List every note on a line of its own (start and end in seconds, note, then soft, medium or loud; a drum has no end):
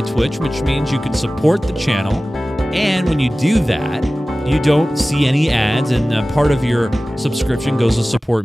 0.00 0.13 A2 medium
0.00 2.54 C3 medium
0.00 0.41 G3 medium
0.00 2.55 A3 medium
0.00 0.42 C4 medium
0.00 0.43 E4 medium
0.00 2.54 G4 medium
0.00 0.43 A4 medium
0.06 muted clean electric guitar stroke soft
0.06 snare soft
0.06 closed hi-hat soft
0.17 0.37 A2 loud
0.17 muted clean electric guitar stroke soft
0.17 kick loud
0.17 snare loud
0.17 cowbell medium
0.17 high conga medium
0.30 muted clean electric guitar stroke soft
0.30 closed hi-hat soft
0.30 high conga soft
0.41 0.61 G#1 medium
0.41 0.61 G3 medium
0.41 0.54 C4 medium
0.41 0.62 C4 medium
0.41 0.62 E4 medium
0.41 0.54 G4 medium
0.41 0.54 A4 loud
0.41 0.62 A4 medium
0.41 open hi-hat medium
0.41 high conga medium
0.54 0.64 C4 soft
0.54 0.65 G4 medium
0.54 0.65 B4 medium
0.54 closed hi-hat medium
0.65 0.85 A1 loud
0.65 1.42 G3 medium
0.65 1.42 C4 medium
0.65 1.42 E4 medium
0.65 1.42 A4 medium
0.65 muted clean electric guitar stroke soft
0.65 kick loud
0.65 closed hi-hat medium
0.65 cowbell medium
0.65 muted conga soft
0.78 0.88 C4 medium
0.78 0.89 G4 medium
0.78 0.89 A4 medium
0.78 closed hi-hat soft
0.89 1.01 A2 loud
0.89 1.02 C4 medium
0.89 1.02 G4 medium
0.89 1.01 A4 medium
0.89 open hi-hat medium
0.89 muted conga medium
1.03 1.12 A2 medium
1.03 closed hi-hat soft
1.14 1.25 A1 medium
1.14 muted clean electric guitar stroke soft
1.14 kick loud
1.14 snare loud
1.14 cowbell medium
1.14 high conga medium
1.26 1.36 A1 medium
1.26 1.37 C4 medium
1.26 1.37 G4 medium
1.26 1.38 A4 medium
1.26 closed hi-hat soft
1.38 1.58 A2 loud
1.38 muted clean electric guitar stroke soft
1.38 open hi-hat medium
1.38 low conga medium
1.51 muted clean electric guitar stroke soft
1.51 closed hi-hat soft
1.62 1.82 A1 medium
1.62 muted clean electric guitar stroke soft
1.62 kick medium
1.62 closed hi-hat medium
1.62 cowbell medium
1.62 muted conga soft
1.76 1.86 C4 medium
1.76 1.86 G4 medium
1.76 1.86 B4 medium
1.76 closed hi-hat medium
1.86 2.05 A2 medium
1.86 2.26 G3 medium
1.86 2.02 C4 medium
1.86 2.26 C4 medium
1.86 2.26 E4 medium
1.86 2.01 G4 medium
1.86 2.26 A4 medium
1.86 2.00 A4 medium
1.86 open hi-hat medium
1.86 low conga medium
2.01 muted clean electric guitar stroke soft
2.01 closed hi-hat soft
2.10 2.30 A2 loud
2.10 muted clean electric guitar stroke soft
2.10 kick loud
2.10 snare loud
2.10 cowbell medium
2.10 high conga medium
2.24 muted clean electric guitar stroke soft
2.24 closed hi-hat soft
2.24 high conga soft
2.34 2.53 C#2 medium
2.34 2.54 G3 medium
2.34 2.54 C4 medium
2.34 2.54 E4 medium
2.34 2.55 A4 medium
2.34 open hi-hat medium
2.34 high conga medium
2.47 muted clean electric guitar stroke medium
2.47 closed hi-hat soft
2.57 2.78 D2 loud
2.57 6.39 D3 medium
2.57 3.35 F#3 medium
2.57 4.49 C4 medium
2.57 2.74 C4 medium
2.57 3.35 C4 medium
2.57 3.35 D4 medium
2.57 6.40 F#4 medium
2.57 2.73 F#4 medium
2.57 3.35 A4 medium
2.57 2.72 A4 medium
2.57 kick loud
2.57 closed hi-hat medium
2.57 cowbell medium
2.57 muted conga soft
2.71 muted clean electric guitar stroke soft
2.71 closed hi-hat soft
2.82 2.94 D3 loud
2.82 muted clean electric guitar stroke soft
2.82 open hi-hat medium
2.82 muted conga medium
2.96 3.05 D3 medium
2.96 3.06 C4 soft
2.96 3.06 F#4 medium
2.96 3.06 A4 medium
2.96 closed hi-hat soft
3.06 3.18 D2 medium
3.06 3.22 C4 medium
3.06 3.21 F#4 medium
3.06 3.20 A4 loud
3.06 kick loud
3.06 snare loud
3.06 cowbell medium
3.06 high conga medium
3.20 3.29 D2 medium
3.20 muted clean electric guitar stroke soft
3.20 closed hi-hat soft
3.31 3.50 D3 medium
3.31 muted clean electric guitar stroke soft
3.31 open hi-hat medium
3.31 low conga medium
3.44 3.55 C4 soft
3.44 3.55 F#4 medium
3.44 3.55 A4 medium
3.44 closed hi-hat soft
3.54 3.74 D2 medium
3.54 muted clean electric guitar stroke soft
3.54 kick loud
3.54 closed hi-hat medium
3.54 cowbell medium
3.54 muted conga soft
3.67 3.80 C4 medium
3.67 3.80 F#4 medium
3.67 3.81 A4 medium
3.67 closed hi-hat soft
3.79 3.98 D3 loud
3.79 4.18 F#3 medium
3.79 4.18 C4 medium
3.79 3.92 C4 medium
3.79 4.18 D4 medium
3.79 3.92 F#4 medium
3.79 4.19 A4 medium
3.79 3.93 B4 medium
3.79 open hi-hat medium
3.92 muted clean electric guitar stroke soft
3.92 closed hi-hat soft
4.02 4.22 D3 loud
4.02 muted clean electric guitar stroke soft
4.02 kick loud
4.02 snare loud
4.02 cowbell medium
4.02 high conga medium
4.15 muted clean electric guitar stroke soft
4.15 closed hi-hat soft
4.15 high conga soft
4.26 4.47 C#2 medium
4.26 4.47 F#3 medium
4.26 4.47 C4 medium
4.26 4.42 C4 medium
4.26 4.48 D4 medium
4.26 4.41 F#4 medium
4.26 4.48 A4 medium
4.26 4.41 A4 loud
4.26 open hi-hat medium
4.26 high conga medium
4.40 4.51 C4 medium
4.40 4.51 F#4 medium
4.40 4.51 B4 medium
4.40 closed hi-hat soft
4.51 4.71 D2 loud
4.51 5.27 F#3 medium
4.51 5.27 C4 medium
4.51 6.42 D4 medium
4.51 5.28 D4 medium
4.51 5.28 A4 medium
4.51 kick loud
4.51 closed hi-hat medium
4.51 cowbell medium
4.51 muted conga soft
4.65 4.75 C4 medium
4.65 4.75 F#4 medium
4.65 4.76 A4 medium
4.65 closed hi-hat soft
4.75 4.87 D3 loud
4.75 4.88 C4 medium
4.75 4.88 F#4 medium
4.75 4.88 A4 medium
4.75 open hi-hat medium
4.75 muted conga soft
4.89 4.98 D3 medium
4.89 muted clean electric guitar stroke soft
4.89 closed hi-hat soft
4.99 5.11 D2 medium
4.99 muted clean electric guitar stroke soft
4.99 kick loud
4.99 snare loud
4.99 cowbell medium
4.99 high conga medium
5.12 5.22 D2 medium
5.12 5.24 C4 medium
5.12 5.25 F#4 medium
5.12 5.25 A4 medium
5.12 closed hi-hat soft
5.23 5.44 D3 medium
5.23 muted clean electric guitar stroke soft
5.23 open hi-hat medium
5.23 low conga medium
5.37 muted clean electric guitar stroke soft
5.37 closed hi-hat medium
5.47 5.67 D2 loud
5.47 muted clean electric guitar stroke soft
5.47 kick loud
5.47 closed hi-hat medium
5.47 cowbell medium
5.47 muted conga medium
5.60 5.70 C4 soft
5.60 5.71 F#4 medium
5.60 5.71 B4 medium
5.60 closed hi-hat soft
5.71 5.92 D3 medium
5.71 6.10 F#3 medium
5.71 6.10 C4 medium
5.71 5.87 C4 medium
5.71 6.11 D4 medium
5.71 5.85 F#4 medium
5.71 6.11 A4 medium
5.71 5.84 A4 medium
5.71 open hi-hat medium
5.71 low conga medium
5.85 muted clean electric guitar stroke soft
5.85 snare soft
5.85 closed hi-hat soft
5.96 6.15 D3 medium
5.96 muted clean electric guitar stroke soft
5.96 kick loud
5.96 snare loud
5.96 cowbell medium
5.96 high conga medium
6.08 muted clean electric guitar stroke soft
6.08 closed hi-hat soft
6.08 high conga soft
6.19 6.40 G#1 medium
6.19 6.39 F#3 medium
6.19 6.39 C4 medium
6.19 6.39 D4 medium
6.19 6.39 A4 medium
6.19 open hi-hat medium
6.19 high conga medium
6.33 muted clean electric guitar stroke soft
6.33 closed hi-hat soft
6.43 6.64 A1 loud
6.43 8.17 C3 medium
6.43 7.19 G3 medium
6.43 8.17 A3 medium
6.43 7.19 C4 medium
6.43 6.59 C4 medium
6.43 7.20 E4 medium
6.43 8.17 G4 medium
6.43 6.58 G4 medium
6.43 7.20 A4 medium
6.43 6.57 A4 medium
6.43 kick loud
6.43 closed hi-hat medium
6.43 cowbell medium
6.43 muted conga soft
6.57 muted clean electric guitar stroke soft
6.57 closed hi-hat soft
6.68 6.79 A2 loud
6.68 muted clean electric guitar stroke soft
6.68 open hi-hat soft
6.68 muted conga medium
6.82 6.90 A2 medium
6.82 6.91 C4 medium
6.82 6.91 G4 medium
6.82 6.92 A4 medium
6.82 closed hi-hat soft
6.92 7.03 A1 medium
6.92 7.07 C4 medium
6.92 7.06 G4 medium
6.92 7.05 A4 medium
6.92 kick loud
6.92 snare loud
6.92 cowbell medium
6.92 high conga medium
7.06 7.15 A1 loud
7.06 muted clean electric guitar stroke soft
7.06 closed hi-hat soft
7.17 7.36 A2 loud
7.17 muted clean electric guitar stroke soft
7.17 open hi-hat medium
7.17 low conga medium
7.30 7.40 C4 medium
7.30 7.40 G4 medium
7.30 7.40 A4 medium
7.30 closed hi-hat soft
7.41 7.60 A1 medium
7.41 muted clean electric guitar stroke medium
7.41 kick loud
7.41 closed hi-hat medium
7.41 cowbell medium
7.41 muted conga soft
7.54 7.64 C4 medium
7.54 7.65 G4 medium
7.54 7.66 A4 medium
7.54 closed hi-hat soft
7.64 7.84 A2 medium
7.64 8.03 G3 medium
7.64 8.04 C4 medium
7.64 7.77 C4 medium
7.64 8.04 E4 medium
7.64 7.77 G4 medium
7.64 8.04 A4 medium
7.64 7.78 B4 medium
7.64 open hi-hat medium
7.79 muted clean electric guitar stroke soft
7.79 snare soft
7.79 closed hi-hat soft
7.88 8.08 A2 medium
7.88 muted clean electric guitar stroke soft
7.88 kick loud
7.88 snare loud
7.88 cowbell medium
7.88 high conga medium
8.01 muted clean electric guitar stroke soft
8.01 closed hi-hat soft
8.01 high conga soft
8.12 8.17 G#1 medium
8.12 8.17 G3 medium
8.12 8.17 C4 medium
8.12 8.17 E4 medium
8.12 8.17 G4 medium
8.12 8.17 C5 medium
8.12 open hi-hat medium
8.12 high conga medium